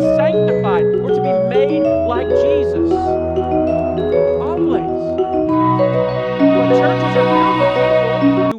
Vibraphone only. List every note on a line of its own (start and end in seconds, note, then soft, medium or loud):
0.03 0.23 D#5 medium
0.33 0.53 G#4 medium
0.48 0.68 B4 medium
0.64 0.84 G#4 medium
1.09 1.29 F#5 medium
1.24 1.44 C#5 medium
1.70 1.89 C#5 medium
1.85 2.05 E5 medium
2.15 2.35 G#4 medium
2.30 2.50 C#5 medium
2.46 2.65 G#4 medium
2.91 3.11 F#5 medium
3.06 3.26 D#5 medium
3.36 3.56 F#5 medium
3.51 3.71 D#5 medium
3.67 3.87 E5 medium
3.98 4.17 G#4 medium
4.12 4.32 C#5 medium
4.27 4.47 G#4 medium
4.73 4.92 F#5 medium
4.88 5.08 D#5 medium
5.18 5.38 F#5 medium
5.33 5.53 D#5 medium
5.49 5.68 B5 medium
5.79 5.99 B4 medium
5.94 6.14 D#5 medium
6.09 6.29 B4 medium
6.40 6.59 D#5 medium
6.55 6.74 C#6 medium
6.70 6.90 F#5 medium
7.00 7.20 C#6 medium
7.15 7.35 F#5 medium
7.30 7.50 B5 medium
7.60 7.80 B4 medium
7.75 7.95 D#5 medium
7.90 8.11 B4 medium
8.21 8.41 D#5 medium
8.36 8.52 C#6 medium